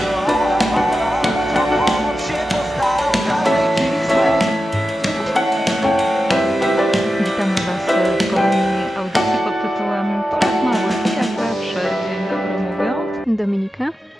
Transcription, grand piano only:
Already playing: B2 F#3 D4 F#4 B4 D5 E5 F#5
0.27 D4 F#4 B4 D5 A5 B5
0.45 G5
0.61 F#5
0.75 D4 F#4 B4 D5 F#5
0.92 E5
1.22 D2 A2 D4 F#4 A4 D5 F#5
1.54 D4 F#4 A4 D5 F#5
1.70 D4 F#4 A4 D5 F#5
2.82 D5 B5
2.98 C#5 A5
3.30 A4 F#5
3.45 A2 E3 C#4 E4 A4 C#5 E5
4.08 C#4 E4 A4 C#5 E5
4.24 C#4 E4 A4 C#5 E5
5.34 C#4 E4 A4 C#5 F#5
5.82 C#4 E4 A4 C#5 G5
6.29 C3 G3 E4 G4 B4 C5 E5
6.61 E4 G4 B4 C5 E5
6.77 E4 G4 B4 C5 D5
7.87 E4 G4 B4 C5 E5
8.35 E4 G4 B4 C5 G5
9.15 E4 F#4 A4 D5 F#5
10.41 E4 F#4 A4 D5 F#5
11.36 G2 D3 D4 G4 B4 D5
11.83 D4 G4 B4 E5
12.30 D4 G4 B4 D5
12.78 D4 G4 B4 D5

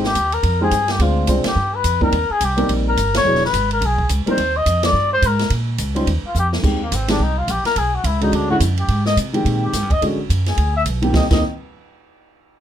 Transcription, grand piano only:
0.60 G#3 C4 D#4 G4 C5
1.00 G#3 C4 D4 F4 C5
1.27 G#3 C4 D4 F4 C5
2.01 G3 A#3 C4 D#4 A#4
2.56 G3 A#3 C4 D#4 A#4
3.25 F#3 B3 D4 E4 G#4
4.26 G3 A#3 C4 D#4 A#4
5.95 G3 C#4 D#4 F4 C5
6.62 D#3 G#3 C4 G4
7.08 D#3 G#3 C4 G4
8.21 D3 G#3 C#4 F#4
8.49 D3 G#3 C#4 E4
9.33 D#3 G#3 C4 G4
10.02 D3 G#3 C#4 F#4
11.02 D#3 A#3 C4 G4
11.13 D#3 A#3 C4 G4
11.31 D#3 A#3 C4 G4

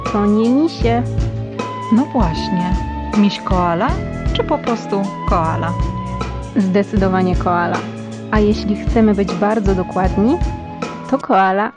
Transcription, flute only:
Already playing: C#6
0.42 G5
1.58 B5
1.97 A5
3.51 E5
4.67 G#5
5.05 B5
5.44 B5
9.67 G#5
10.83 B5

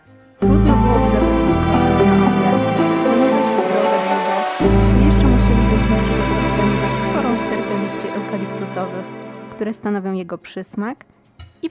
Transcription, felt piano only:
0.42 G3
0.68 A3
0.95 C4
1.21 E4
1.48 E4
1.74 B3
2.00 G3
2.26 B3
2.52 C4
2.78 E4
3.05 C4
3.31 A3
3.58 F#3
3.84 A3
4.11 D4
4.37 F#4
4.64 G3

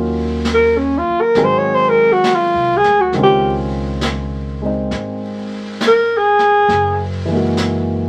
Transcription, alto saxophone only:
0.54 A#4
0.77 C#4
0.98 F4
1.21 A#4
1.44 C5
1.58 C#5
1.75 C5
1.89 A#4
2.12 F#4
2.35 F4
2.77 G#4
3.00 F#4
3.23 G4
5.87 A#4
6.17 G#4

